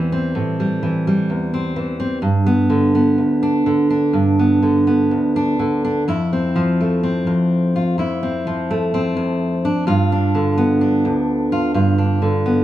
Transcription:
Already playing: E2 E3 G3 C4
0.12 C4
0.35 A2
0.60 G3
0.83 E3
1.07 G3
1.30 E2
1.54 C4
1.76 E3
2.00 C4
2.22 G2
2.46 B3
2.70 D3
2.95 B3
3.18 D2
3.43 D4
3.66 D3
3.90 D4
4.13 G2
4.39 B3
4.62 D3
4.87 B3
5.11 D2
5.36 D4
5.59 D3
5.85 D4
6.08 F2 E4
6.33 C4
6.56 F3
6.81 A3
7.03 C4
7.27 F2
7.76 F4
7.98 F2 E4
8.23 C4
8.47 F3
8.71 A3
8.94 C4
9.17 F2
9.65 D4
9.87 G2 F4
10.12 D4
10.35 D3
10.58 B3
10.81 D4
11.05 D2
11.52 F4
11.74 G2 F4
11.98 D4
12.22 D3
12.46 B3

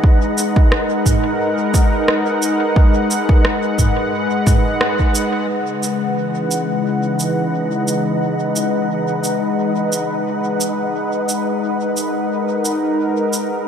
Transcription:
Already playing: G#3 D#4 B4 D#5 F#5
0.04 kick
0.36 D#4, cabasa
0.51 A#4
0.56 kick
0.72 cross-stick
1.06 kick, mid tom, cabasa
1.74 kick, cabasa
2.08 cross-stick
2.42 cabasa
2.76 kick
3.11 cabasa
3.29 kick
3.45 cross-stick
3.79 kick, mid tom, cabasa
4.47 kick, mid tom, cabasa
4.81 cross-stick
5.00 kick
5.15 cabasa
5.49 C#3 D#4 D#5
5.83 cabasa
5.91 E3
6.51 cabasa
7.19 cabasa
7.88 cabasa
8.56 cabasa
9.24 cabasa
9.92 cabasa
10.60 cabasa
11.29 cabasa
11.47 D#4
11.82 A#4
11.97 cabasa
12.65 cabasa
13.33 cabasa

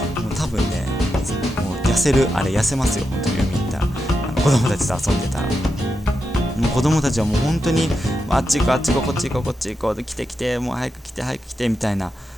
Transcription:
0.02 F2 C#3, muted clean electric guitar stroke, snare, shekere
0.15 F3, muted fingered electric bass stroke, closed hi-hat, high conga, shekere
0.30 G#1 C#3, muted clean electric guitar stroke, snare, high conga
0.43 muted clean electric guitar stroke, closed hi-hat, high conga, shekere
0.58 G#2 F3 F4, muted clean electric guitar stroke, kick, snare, closed hi-hat, shekere
0.71 C2, muted clean electric guitar stroke, closed hi-hat, shekere
0.86 D#3 A#3 C4 F#4, closed hi-hat
0.99 F#2, muted clean electric guitar stroke, kick, snare, closed hi-hat, shekere
1.14 D#3, kick, high conga, low conga, shekere
1.28 G#2 D#3 A#3 F#4, muted clean electric guitar stroke, closed hi-hat, high conga, shekere
1.42 muted clean electric guitar stroke, snare, high conga
1.56 F2 G#3, muted clean electric guitar stroke, open hi-hat, high conga, shekere
1.70 A#3 C4 F#4, closed hi-hat
1.74 shekere
1.84 A#1 F3 G#3 C#4 F4, kick, closed hi-hat, low conga, shekere
1.99 muted clean electric guitar stroke, closed hi-hat
2.13 C#3 F3 G#3 C#4 F4, kick, snare, closed hi-hat, high conga, shekere
2.28 F2, muted clean electric guitar stroke, snare, shekere
2.41 D#3, muted fingered electric bass stroke, closed hi-hat, high conga, shekere
2.55 G#1 C#3, muted clean electric guitar stroke, snare, closed hi-hat, high conga, low conga
2.69 muted clean electric guitar stroke, open hi-hat, shekere
2.84 G#2 C#4 F4, muted clean electric guitar stroke, kick, snare, closed hi-hat, shekere
2.97 C2, muted clean electric guitar stroke, closed hi-hat, high conga, shekere
3.12 D#3 A#3 C4, muted clean electric guitar stroke, closed hi-hat
3.25 F#2, muted clean electric guitar stroke, snare, closed hi-hat, shekere
3.39 kick, snare, closed hi-hat, high conga, low conga, shekere
3.53 G#2 D#3 C4 F#4, closed hi-hat, high conga, shekere
3.67 muted clean electric guitar stroke, closed hi-hat, high conga
3.81 C2 F3, muted clean electric guitar stroke, kick, closed hi-hat, high conga, shekere
3.95 D#3 A#3 C4 F#4, snare, closed hi-hat, shekere
4.09 A#1 F3 G#3 C#4 F4, kick, closed hi-hat, low conga, shekere
4.23 D#3, muted clean electric guitar stroke
4.37 G#3 C#4 F4, kick, snare, closed hi-hat, high conga, shekere
4.52 F2 C#3, muted clean electric guitar stroke, snare, shekere
4.65 F3, muted fingered electric bass stroke, closed hi-hat, high conga, shekere
4.80 G#1 C#3, muted clean electric guitar stroke, high conga, low conga
4.93 muted clean electric guitar stroke, open hi-hat, high conga, shekere
5.07 G#2 F3 C#4 F4, kick, snare, closed hi-hat, shekere
5.22 C2, muted clean electric guitar stroke, closed hi-hat, high conga, shekere
5.36 D#3 A#3 C4 F#4, closed hi-hat
5.50 F#2, muted clean electric guitar stroke, snare, closed hi-hat, shekere
5.64 D#3, kick, high conga, low conga, shekere
5.77 G#2 A#3 C4 F#4, closed hi-hat, high conga, shekere
6.06 C2 G#3, muted clean electric guitar stroke, kick, closed hi-hat, high conga, shekere
6.21 A#3 C4 F#4, closed hi-hat, shekere
6.34 A#1 F3 G#3 C#4 F4, kick, closed hi-hat, low conga, shekere
6.49 muted clean electric guitar stroke, closed hi-hat
6.63 C#3 G#3 C#4 F4, muted fingered electric bass stroke, kick, snare, closed hi-hat, high conga, shekere
6.78 F2, muted clean electric guitar stroke, shekere
6.91 D#3, muted fingered electric bass stroke, closed hi-hat, high conga, shekere
7.05 G#1 C#3, muted clean electric guitar stroke, closed hi-hat, high conga
7.19 muted clean electric guitar stroke, open hi-hat, high conga, shekere
7.33 G#2 C#4 F4, kick, snare, closed hi-hat, shekere
7.47 C2, muted clean electric guitar stroke, closed hi-hat, high conga, shekere
7.62 D#3 A#3 C4 F#4, closed hi-hat
7.75 F#2, muted clean electric guitar stroke, snare, closed hi-hat, shekere
7.90 kick, closed hi-hat, high conga, low conga, shekere
8.03 G#2 D#3 A#3 C4 F#4, closed hi-hat, high conga, shekere
8.18 muted clean electric guitar stroke, closed hi-hat
8.32 F2 F3, muted clean electric guitar stroke, kick, closed hi-hat, high conga, shekere
8.46 D#3 A#3 C4, closed hi-hat, shekere
8.60 A#1 F3 G#3 F4, muted clean electric guitar stroke, kick, closed hi-hat, low conga, shekere
8.75 D#3, muted clean electric guitar stroke
8.88 G#3 C#4 F4, kick, snare, closed hi-hat, high conga, shekere
9.03 F2 C#3, muted clean electric guitar stroke, snare, shekere
9.16 F3, muted fingered electric bass stroke, closed hi-hat, high conga, shekere
9.31 G#1 C#3, muted clean electric guitar stroke, high conga
9.45 muted clean electric guitar stroke, closed hi-hat, high conga, shekere

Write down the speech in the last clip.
もう多分ねもう痩せるあれ痩せますよ本当に海行ったら。あの子供たちと遊んでたら。もう子供たちはもう本当にあっち行こうあっち行こうこっち行こうこっち行こうで来て来てもう早く来て早く来てみたいな